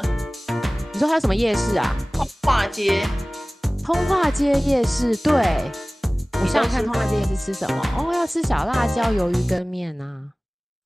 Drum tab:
HH |x-o-x-o-x-o-x-o-|x-o-x-o-x-o-x-o-|x-o-x-o-x-o-x-o-|x-o-x-o-x-o-x-o-|
SH |xxxxxxxxxxxxxxxx|xxxxxxxxxxxxxxxx|xxxxxxxxxxxxxxxx|xxxxxxxxxxxxxxxx|
CP |----x-------x---|----x-------x---|----x-------x---|----x-------x---|
SD |----o-------o---|----o-------o---|----o-------o---|----o-------o---|
BD |o---o---o---o---|o---o---o---o---|o---o---o---o---|o---o---o---o---|